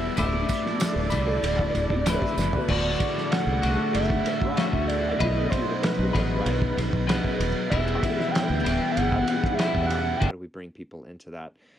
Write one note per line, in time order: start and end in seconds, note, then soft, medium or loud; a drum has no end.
0.00 0.16 E2 medium
0.00 0.16 B2 medium
0.00 0.16 E3 medium
0.00 0.17 G3 medium
0.00 0.13 B3 medium
0.00 0.17 B3 medium
0.00 0.15 E4 medium
0.00 0.17 E4 medium
0.00 0.15 G4 medium
0.00 0.14 B4 medium
0.00 0.19 E5 medium
0.16 0.43 D1 medium
0.16 1.09 D2 medium
0.16 1.10 A2 loud
0.16 1.10 D3 loud
0.16 1.10 A3 loud
0.16 2.67 D4 medium
0.16 2.67 E4 medium
0.16 1.09 E4 loud
0.16 2.67 F#4 medium
0.16 2.67 A4 medium
0.16 2.06 D5 loud
0.16 kick loud
0.16 ride medium
0.16 tambourine medium
0.49 kick medium
0.49 ride medium
0.49 tambourine medium
0.66 snare soft
0.80 snare loud
0.80 ride loud
0.80 tambourine medium
0.96 1.09 D1 medium
1.10 1.38 C2 loud
1.10 2.04 D2 medium
1.10 2.05 A2 medium
1.10 2.04 D3 medium
1.10 2.04 A3 medium
1.10 2.03 E4 medium
1.10 kick medium
1.10 ride medium
1.10 tambourine medium
1.43 1.69 D1 medium
1.43 ride loud
1.43 tambourine soft
1.59 kick medium
1.75 1.87 D1 loud
1.75 kick medium
1.75 ride medium
1.75 tambourine soft
1.90 2.16 D1 medium
1.90 kick medium
2.05 2.66 D2 medium
2.05 2.67 A2 medium
2.05 2.67 D3 medium
2.05 2.68 A3 medium
2.05 2.68 E4 medium
2.05 snare loud
2.05 ride loud
2.05 tambourine loud
2.10 2.37 B4 medium
2.22 kick medium
2.37 2.50 F#1 medium
2.37 2.68 B4 medium
2.37 snare medium
2.37 tambourine medium
2.53 floor tom medium
2.67 2.94 D1 medium
2.67 3.61 D2 loud
2.67 3.61 A2 loud
2.67 3.61 D3 loud
2.67 5.17 A3 medium
2.67 3.62 A3 medium
2.67 5.17 D4 medium
2.67 7.66 F#4 medium
2.67 3.62 F#4 loud
2.67 5.17 A4 medium
2.67 3.33 D5 medium
2.67 kick loud
2.67 crash loud
3.00 kick medium
3.00 ride medium
3.18 snare soft
3.31 3.63 F#5 loud
3.31 snare loud
3.31 ride loud
3.47 3.60 C2 medium
3.62 3.76 C2 medium
3.62 4.56 D2 medium
3.62 4.56 A2 medium
3.62 4.56 D3 medium
3.62 4.55 A3 medium
3.62 4.55 F#4 medium
3.62 3.78 F#5 loud
3.62 ride medium
3.95 4.20 F#1 medium
3.95 4.89 E5 loud
3.95 ride loud
4.10 kick medium
4.26 ride medium
4.42 kick medium
4.57 5.17 D2 medium
4.57 5.18 A2 medium
4.57 5.18 D3 medium
4.57 5.19 A3 medium
4.57 5.19 F#4 loud
4.57 snare loud
4.57 ride loud
4.73 5.12 D2 medium
4.73 kick medium
4.88 5.20 D5 medium
4.88 ride medium
5.18 5.46 B1 medium
5.18 6.11 B2 loud
5.18 6.12 F#3 loud
5.18 6.15 B3 loud
5.18 6.12 D#4 medium
5.18 7.69 D#4 medium
5.18 6.13 F#4 loud
5.18 6.13 B4 loud
5.18 5.52 D#5 medium
5.18 kick loud
5.18 ride loud
5.22 7.69 F#3 loud
5.22 7.69 B5 loud
5.50 5.84 C5 loud
5.50 kick medium
5.50 ride medium
5.83 6.77 B4 medium
5.83 snare loud
5.83 ride loud
5.99 6.11 B1 loud
6.13 6.40 A1 loud
6.13 7.06 B2 medium
6.13 7.06 F#3 medium
6.13 7.07 B3 medium
6.13 7.07 D#4 medium
6.13 7.06 F#4 medium
6.13 7.06 B4 medium
6.13 kick medium
6.13 snare soft
6.13 ride medium
6.46 6.71 B1 medium
6.46 ride loud
6.62 kick medium
6.78 6.90 B1 medium
6.78 kick medium
6.78 snare soft
6.78 ride medium
6.93 7.18 B1 medium
6.93 kick medium
7.07 7.68 B2 loud
7.07 7.69 F#3 loud
7.07 7.69 B3 medium
7.07 7.69 D#4 medium
7.07 7.69 F#4 loud
7.07 7.37 B4 medium
7.07 7.70 B4 medium
7.07 snare loud
7.07 ride loud
7.24 kick medium
7.38 7.52 D#1 loud
7.38 7.68 B4 medium
7.38 ride medium
7.70 7.97 E1 medium
7.70 8.63 E2 loud
7.70 8.63 B2 medium
7.70 8.63 E3 loud
7.70 8.65 G3 loud
7.70 10.19 B3 medium
7.70 8.63 B3 loud
7.70 10.19 E4 medium
7.70 8.63 E4 loud
7.70 10.31 G4 medium
7.70 10.20 B4 loud
7.70 8.33 E5 loud
7.70 kick loud
7.70 ride loud
8.03 kick medium
8.03 ride medium
8.20 snare soft
8.31 8.61 G5 loud
8.31 ride loud
8.36 snare loud
8.50 8.62 D2 loud
8.61 9.57 G3 medium
8.61 9.57 B3 loud
8.61 9.57 E4 medium
8.61 8.91 G5 loud
8.66 8.78 D1 medium
8.66 9.56 E2 medium
8.66 9.57 B2 medium
8.66 9.57 E3 medium
8.66 ride medium
8.92 9.56 F#5 loud
8.97 9.22 G1 medium
8.97 ride loud
9.12 kick medium
9.28 ride medium
9.44 kick loud
9.55 10.19 E2 medium
9.55 10.19 B2 medium
9.55 10.19 E3 medium
9.55 9.86 E5 loud
9.59 10.20 G3 loud
9.59 10.20 B3 medium
9.59 10.20 E4 medium
9.59 snare loud
9.59 ride loud
9.75 10.13 E2 medium
9.75 kick medium
9.86 10.19 F#5 loud
9.86 ride medium
10.17 10.31 G2 loud
10.17 10.31 D3 loud
10.17 10.31 G5 loud
10.21 10.31 G1 loud
10.21 10.31 G3 loud
10.21 10.31 A#3 medium
10.21 10.31 A#3 loud
10.21 10.31 D4 loud
10.21 10.31 D4 medium
10.21 10.31 G4 loud
10.21 10.31 A#4 loud
10.21 kick loud
10.21 ride medium